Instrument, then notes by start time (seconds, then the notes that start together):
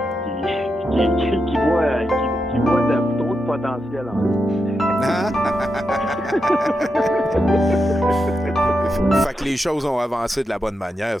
grand piano
Already playing: F2 G3 A3 F4 A#4 C5 D5 F5 G5 A5 A#5 C6 D6
0.43 G4 D5 G5
0.84 D2 A3
0.90 C4 E4
0.98 F4 C5 F5
1.55 A4 E5 A5
2.09 C5 G5 C6
2.52 A#2
2.56 A#3 C4
2.62 D4 F4
2.66 D5 A5 D6
4.12 G2 A3
4.18 B3 D4
4.25 G4
4.80 E5 B5 E6
5.34 D5 A5 D6
5.89 C#5 G5 C#6
6.43 D5 A5 D6
6.95 A4 E5 A5
7.34 E2 G3
7.40 B3 D4
7.48 G4 D5 G5
8.02 B4 F#5 B5
8.56 D5 A5 D6
8.97 C2 G3
9.03 C4 D4
9.10 G4 E5 A#5 E6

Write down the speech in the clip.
qui, qui, qui, qui voit, qui, qui voit de- trop de potentiel en eux. Hein? fait que les choses ont avancé de la bonne manière.